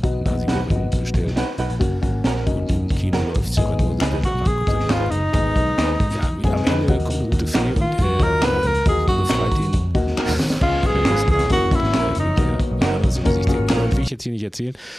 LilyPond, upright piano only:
\new Staff \with { instrumentName = "Upright piano" } { \time 4/4 \key aes \dorian \tempo 4 = 136 <ges ces' ees' ges'>8 <ges ces' ees' ges'>8 r8 <ges ces' ees' f' ges'>4. r4 | <ges bes des' ges'>8 <ges bes des' ges'>8 r8 <ges bes des' ees'>4. r4 | <aes ces' ees' aes'>4. r4 <aes ces' ees' aes'>4 r8 | <aes ces' ees' aes'>4. r4 <aes ces' ees' aes'>4 <ges bes ees' ges'>8~ |
<ges bes ees' ges'>4 r4. <ges bes ees' f'>4 r8 | <ges bes ees' f' ges'>4. r4 <ges bes ees' ges'>4 r8 | <aes ces' des' f' aes'>4. r8 <bes des' fes' ges' bes'>8 <bes des' fes' ges' bes'>4 r8 | <bes ces' ees' ges' bes'>4. r8 <bes des' f' ges' bes'>8 <bes des' f' ges' aes' bes'>4 r8 | }